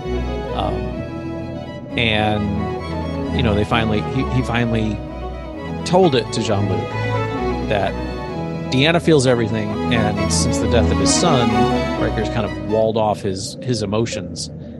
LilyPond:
<<
  \new Staff \with { instrumentName = "Violin section" } { \time 2/4 \key e \major \tempo 4 = 131 fis''4 dis''4 | e''4 gis''16 fis''16 b''8 | b''16 gis''16 b''16 gis''16 b''16 gis''16 b''16 gis''16 | cis'''16 a''16 cis'''16 a''16 b''16 gis''16 b''16 gis''16 |
dis''16 fis''16 dis''16 fis''16 cis'''16 a''16 cis'''16 a''16 | dis''16 fis''16 dis''16 fis''16 dis''16 fis''16 dis''16 fis''16 | b''16 gis''16 b''16 gis''16 cis'''16 a''16 cis'''16 a''16 | gis''16 e''16 gis''16 e''16 a''16 fis''16 a''16 fis''16 |
gis''4 a''4 | gis''4. r8 | b''16 gis''16 b''16 gis''16 b''16 gis''16 b''16 gis''16 | cis'''16 a''16 cis'''16 a''16 b''16 gis''16 b''16 gis''16 |
fis''4 a''4 | fis''4 b''8 a''8 | }
  \new Staff \with { instrumentName = "Violin section" } { \time 2/4 \key e \major <e'' gis''>4 <dis'' a''>4 | <e'' gis''>4. r8 | <gis' e''>16 <b' gis''>16 <gis' e''>16 <b' gis''>16 <gis' e''>16 <b' gis''>16 <gis' e''>16 <b' gis''>16 | <cis'' e''>16 <a' cis''>16 <cis'' e''>16 <a' cis''>16 <gis' e''>16 <b' gis''>16 <gis' e''>16 <b' gis''>16 |
<dis'' fis''>16 <b' dis''>16 <dis'' fis''>16 <b' dis''>16 <e' cis''>16 <a' e''>16 <e' cis''>16 <a' e''>16 | <dis'' fis''>16 <b' dis''>16 <dis'' fis''>16 <b' dis''>16 <dis'' fis''>16 <b' dis''>16 <dis'' fis''>16 <b' dis''>16 | <gis' e''>16 <b' gis''>16 <gis' e''>16 <b' gis''>16 <a' e''>16 cis''16 <a' e''>16 cis''16 | <gis' e''>16 <b' gis''>16 <gis' e''>16 <b' gis''>16 <a' cis''>16 <a' cis''>16 <a' cis''>16 <a' cis''>16 |
<b' e''>4 <b' dis''>4 | <b' e''>4. r8 | cis''16 b'16 e''8 gis''8 fis''8 | e''16 dis''16 cis''8 b'8 cis''8 |
dis''16 fis''16 gis''8 fis''8 e''8 | dis''4. r8 | }
  \new Staff \with { instrumentName = "Cello section" } { \time 2/4 \key e \major b,4 b,4 | e,4. r8 | cis'16 b16 e'8 gis'8 fis'8 | e'16 dis'16 cis'8 b4 |
dis'16 fis'16 gis'8 fis'8 e'8 | dis'4 e'16 fis'16 e'16 dis'16 | cis'16 b16 e'8 gis'8 fis'8 | e'16 dis'16 gis'8 b'8 a'8 |
fis'16 e'16 gis'8 b'16 dis'16 fis'8 | e'4. r8 | cis'16 b16 e'8 gis'8 fis'8 | e'16 dis'16 cis'8 b8 cis'8 |
dis'16 fis'16 gis'8 fis'8 e'8 | dis'4. r8 | }
  \new Staff \with { instrumentName = "Viola section" } { \time 2/4 \key e \major fis'16 e'16 gis'8 b'16 dis'16 fis'8 | e'4. r8 | r4 e4 | gis2 |
fis4 a4 | fis4. r8 | gis4 a4 | b4 cis'4 |
b4 fis4 | gis4. r8 | r4 b4 | a4 gis4 |
b2 | fis4. r8 | }
  \new Staff \with { instrumentName = "Double bass section" } { \clef bass \time 2/4 \key e \major b,,4 b,,4 | e,,4. r8 | e,4 e,4 | e,4 e,4 |
dis,4 cis,4 | b,,4 b,,4 | e,4 a,,4 | gis,,4 a,,4 |
b,,4 b,,4 | e,4. r8 | e,4 e,4 | e,4 e,4 |
dis,4 cis,4 | b,,4. r8 | }
>>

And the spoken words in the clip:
um, and you know they finally he he finally told it to Jean Luc that Deanna feels everything, and since the death of his son, Riker's kind of walled off his his emotions,